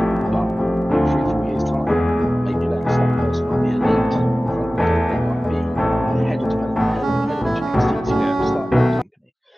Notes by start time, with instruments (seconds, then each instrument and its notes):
Already playing: grand piano A1 A2 F3 A3 C4 G4, double bass A1
0.25 grand piano A1 A2 F3 A3 C4, double bass A1
0.57 grand piano A1 A2 F3 A3 C4 G4, double bass A1
0.90 double bass D2, grand piano D2 D3 A3 C4
0.94 grand piano F4
1.22 grand piano A1 A2 D3 A3 C4 F4, double bass A1
1.55 double bass D2, grand piano D2 D3 A3 C4 F4
1.87 double bass E2, grand piano E2 E3 G#3 B3 G#4
2.19 double bass B1, grand piano B1 B2 E3 G#3 B3
2.24 grand piano G#4
2.51 grand piano E2 E3 G#3 B3, double bass E2
2.55 grand piano G#4
2.85 double bass B1, grand piano B1 B2 E3 G#3 B3 G#4
3.17 double bass E2, grand piano E2 E3 G#3 B3
3.21 grand piano G#4
3.49 grand piano B1 B2 E3 G#3 B3, double bass B1
3.53 grand piano G#4
3.81 grand piano A1 A2 E3 B3 C4 A4, double bass A1
4.13 grand piano E1 E2 E3 B3 C4, double bass E1
4.17 grand piano A4
4.46 double bass A1, grand piano A1 A2 E3 B3 C4 A4
4.78 grand piano E2 E3 A3 B3, double bass E2
4.82 grand piano A4
5.10 grand piano B1 B2 E3 A3 B3 A4, double bass B1
5.44 grand piano E2 E3 G#3 B3 G#4, double bass E2
5.76 double bass A1, grand piano A1 A2 E3 A3 C4
5.80 grand piano A4
6.08 double bass E1, grand piano E1 E2 E3 A3 C4 A4
6.41 grand piano A1 A2 E3 A3 C4 A4, double bass A1
6.76 grand piano A1 A2 E3 A3 B3 A4, double bass A1, bandoneon B3
7.02 bandoneon C#4
7.08 grand piano E1 E2 E3 A3 B3 A4, double bass E1
7.27 bandoneon D4
7.41 grand piano A1 A2 E3 A3 B3 A4, double bass A1, bandoneon E4
7.60 bandoneon C#4
7.74 grand piano A1 A2 C#3 F#3 A3 F#4, double bass A1, bandoneon B3
7.93 bandoneon A3
8.07 grand piano A1 A2 C#3 F#3 A3 F#4, double bass A1, bandoneon C#4
8.39 grand piano A1 A2 C#3 F#3 A3 F#4, double bass A1
8.72 grand piano B1 B2 D#3 F#3 B3 F#4, double bass B1, bandoneon A3
8.98 bandoneon B3